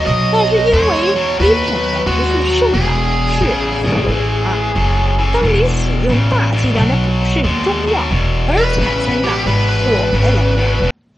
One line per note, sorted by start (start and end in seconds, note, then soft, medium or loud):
0.04 0.69 B1 medium
0.04 0.67 B2 medium
0.04 0.67 F#3 medium
0.04 0.73 D#5 loud
0.72 1.36 E2 medium
0.72 1.11 B2 medium
0.72 1.12 G#3 medium
0.72 1.36 C#5 medium
1.15 1.37 B2 medium
1.15 1.37 F#3 medium
1.39 2.03 D#2 medium
1.39 2.01 B2 medium
1.39 2.02 F#3 medium
1.39 2.03 B4 medium
2.06 2.70 D#2 medium
2.06 2.45 B2 medium
2.06 2.46 G#3 medium
2.06 2.76 F#4 medium
2.49 2.71 B2 medium
2.49 2.71 F#3 medium
2.73 3.37 E1 medium
2.73 3.36 E2 medium
2.73 3.36 B2 medium
2.73 5.38 G#4 medium
3.41 4.04 A1 medium
3.41 3.80 E2 medium
3.41 3.80 C#3 loud
3.84 4.05 E2 medium
3.84 4.06 B2 medium
4.07 4.71 A1 medium
4.07 4.70 A2 medium
4.07 4.70 E3 medium
4.75 5.39 F#1 medium
4.75 5.14 A2 medium
4.75 5.15 F#3 medium
5.18 5.40 A2 medium
5.18 5.40 E3 medium
5.41 6.05 E1 medium
5.41 6.05 E2 medium
5.41 6.05 B2 medium
6.09 6.73 A1 medium
6.09 6.49 E2 medium
6.09 6.49 C#3 medium
6.53 6.74 E2 medium
6.53 6.74 B2 medium
6.76 7.41 B1 medium
6.76 7.39 B2 medium
6.76 7.39 F#3 medium
7.43 8.08 D#2 medium
7.43 7.83 B2 medium
7.43 7.83 G#3 medium
7.87 8.09 B2 medium
7.87 8.09 F#3 medium
8.11 8.75 E1 medium
8.11 8.74 E2 medium
8.11 8.74 B2 medium
8.57 9.22 B4 medium
8.78 9.42 A1 medium
8.78 9.18 E2 medium
8.78 9.18 C#3 medium
9.22 9.44 E2 medium
9.22 9.44 B2 medium
9.22 9.46 G4 medium
9.46 10.10 G#1 medium
9.46 10.09 E2 medium
9.46 10.09 B2 medium
9.46 9.68 B4 medium
9.69 10.91 B4 medium
10.13 10.77 G#1 medium
10.13 10.53 E2 medium
10.13 10.53 C#3 medium
10.57 10.78 E2 medium
10.57 10.79 B2 medium
10.80 10.91 E1 medium
10.80 10.91 E2 medium
10.80 10.91 B2 medium